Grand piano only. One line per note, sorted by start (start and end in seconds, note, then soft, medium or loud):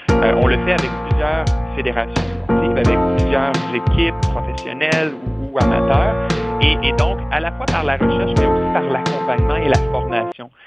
0.08 2.33 A#2 medium
0.08 2.33 F3 medium
0.08 2.33 C#4 medium
0.08 2.33 A#4 loud
2.49 2.81 A#2 medium
2.49 2.82 F3 medium
2.49 2.82 C#4 medium
2.49 2.82 A#4 medium
2.86 5.41 F3 medium
2.86 5.41 C4 medium
2.86 5.41 D#4 medium
2.86 5.41 A4 loud
5.60 7.84 A#2 medium
5.60 7.85 F3 medium
5.60 7.85 A#3 loud
5.60 7.85 C#4 medium
8.00 8.33 A#2 medium
8.00 8.33 F3 medium
8.00 8.34 C#4 medium
8.00 8.34 A#4 medium
8.37 10.32 F3 medium
8.37 10.32 C4 medium
8.37 10.32 D#4 medium
8.37 10.32 A4 loud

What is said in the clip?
Euh, on le fait avec plusieurs fédérations sportives, avec plusieurs équipes professionnelles ou, amateurs, et, donc à la fois par la recherche, mais aussi par l'accompagnement et la formation.